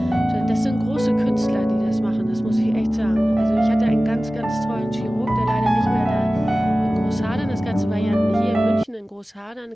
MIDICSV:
0, 0, Header, 1, 2, 480
1, 0, Start_track
1, 0, Tempo, 862069
1, 77, Time_signature, 3, 2, 24, 8
1, 2478, Tempo, 825309
1, 3918, Tempo, 805369
1, 5054, End_track
2, 0, Start_track
2, 0, Title_t, "Grand piano"
2, 0, Program_c, 0, 0
2, 0, Control_c, 0, 64, 127
2, 0, Note_on_c, 0, 33, 50
2, 0, Note_on_c, 0, 40, 39
2, 0, Note_on_c, 0, 42, 37
2, 0, Note_on_c, 0, 52, 38
2, 0, Note_on_c, 0, 59, 39
2, 0, Note_on_c, 0, 73, 74
2, 0, Note_on_c, 0, 76, 84
2, 57, Note_off_c, 0, 33, 0
2, 64, Note_on_c, 0, 78, 76
2, 72, Note_on_c, 0, 33, 47
2, 74, Note_off_c, 0, 76, 0
2, 78, Note_off_c, 0, 40, 0
2, 88, Control_c, 0, 64, 0
2, 89, Note_off_c, 0, 52, 0
2, 91, Note_off_c, 0, 42, 0
2, 91, Note_off_c, 0, 73, 0
2, 94, Note_off_c, 0, 59, 0
2, 193, Control_c, 0, 64, 127
2, 225, Note_on_c, 0, 57, 43
2, 384, Note_on_c, 0, 45, 37
2, 485, Note_off_c, 0, 57, 0
2, 535, Note_on_c, 0, 71, 70
2, 543, Note_on_c, 0, 57, 42
2, 547, Note_off_c, 0, 78, 0
2, 644, Note_off_c, 0, 45, 0
2, 709, Note_on_c, 0, 49, 40
2, 784, Note_off_c, 0, 71, 0
2, 793, Note_on_c, 0, 73, 55
2, 804, Note_off_c, 0, 57, 0
2, 883, Note_on_c, 0, 57, 44
2, 967, Note_off_c, 0, 49, 0
2, 1042, Note_on_c, 0, 45, 36
2, 1134, Note_off_c, 0, 57, 0
2, 1205, Note_on_c, 0, 47, 34
2, 1274, Note_off_c, 0, 73, 0
2, 1295, Note_off_c, 0, 45, 0
2, 1360, Note_on_c, 0, 45, 40
2, 1361, Note_off_c, 0, 47, 0
2, 1492, Note_off_c, 0, 33, 0
2, 1519, Note_off_c, 0, 45, 0
2, 1524, Note_on_c, 0, 38, 45
2, 1525, Control_c, 0, 64, 0
2, 1612, Control_c, 0, 64, 127
2, 1679, Note_on_c, 0, 57, 44
2, 1759, Note_on_c, 0, 74, 71
2, 1842, Note_on_c, 0, 45, 41
2, 1874, Note_on_c, 0, 76, 63
2, 1880, Note_off_c, 0, 74, 0
2, 1936, Note_off_c, 0, 57, 0
2, 1987, Note_on_c, 0, 77, 73
2, 1997, Note_off_c, 0, 76, 0
2, 1998, Note_on_c, 0, 57, 36
2, 2096, Note_off_c, 0, 45, 0
2, 2156, Note_on_c, 0, 50, 43
2, 2253, Note_off_c, 0, 57, 0
2, 2314, Note_on_c, 0, 57, 38
2, 2413, Note_off_c, 0, 50, 0
2, 2467, Note_on_c, 0, 81, 78
2, 2472, Note_off_c, 0, 77, 0
2, 2473, Note_on_c, 0, 45, 41
2, 2576, Note_off_c, 0, 57, 0
2, 2639, Note_on_c, 0, 47, 37
2, 2739, Note_off_c, 0, 45, 0
2, 2799, Note_on_c, 0, 45, 40
2, 2804, Note_off_c, 0, 47, 0
2, 2944, Note_off_c, 0, 38, 0
2, 2956, Note_on_c, 0, 83, 82
2, 2958, Note_off_c, 0, 81, 0
2, 2960, Note_off_c, 0, 45, 0
2, 2963, Note_on_c, 0, 35, 49
2, 2972, Control_c, 0, 64, 0
2, 3056, Control_c, 0, 64, 127
2, 3073, Note_on_c, 0, 81, 85
2, 3076, Note_off_c, 0, 83, 0
2, 3129, Note_on_c, 0, 57, 43
2, 3181, Note_on_c, 0, 80, 93
2, 3192, Note_off_c, 0, 81, 0
2, 3264, Note_on_c, 0, 42, 46
2, 3300, Note_on_c, 0, 78, 68
2, 3305, Note_off_c, 0, 80, 0
2, 3373, Note_off_c, 0, 57, 0
2, 3412, Note_on_c, 0, 76, 72
2, 3419, Note_on_c, 0, 57, 39
2, 3426, Note_off_c, 0, 78, 0
2, 3524, Note_off_c, 0, 42, 0
2, 3586, Note_on_c, 0, 50, 45
2, 3657, Note_on_c, 0, 78, 81
2, 3665, Note_off_c, 0, 76, 0
2, 3686, Note_off_c, 0, 57, 0
2, 3745, Note_on_c, 0, 57, 47
2, 3851, Note_off_c, 0, 50, 0
2, 3901, Note_on_c, 0, 42, 43
2, 4010, Note_off_c, 0, 57, 0
2, 4068, Note_on_c, 0, 44, 42
2, 4152, Note_off_c, 0, 78, 0
2, 4168, Note_off_c, 0, 42, 0
2, 4234, Note_off_c, 0, 44, 0
2, 4238, Note_on_c, 0, 42, 44
2, 4376, Note_off_c, 0, 35, 0
2, 4396, Note_on_c, 0, 43, 56
2, 4399, Note_off_c, 0, 42, 0
2, 4409, Control_c, 0, 64, 0
2, 4490, Control_c, 0, 64, 127
2, 4553, Note_on_c, 0, 57, 49
2, 4633, Note_on_c, 0, 74, 80
2, 4733, Note_on_c, 0, 55, 41
2, 4758, Note_off_c, 0, 74, 0
2, 4758, Note_on_c, 0, 77, 70
2, 4814, Note_off_c, 0, 57, 0
2, 4879, Note_off_c, 0, 77, 0
2, 4885, Note_on_c, 0, 76, 88
2, 4890, Note_on_c, 0, 57, 45
2, 4981, Note_off_c, 0, 55, 0
2, 5054, Note_off_c, 0, 43, 0
2, 5054, Note_off_c, 0, 57, 0
2, 5054, Note_off_c, 0, 76, 0
2, 5054, End_track
0, 0, End_of_file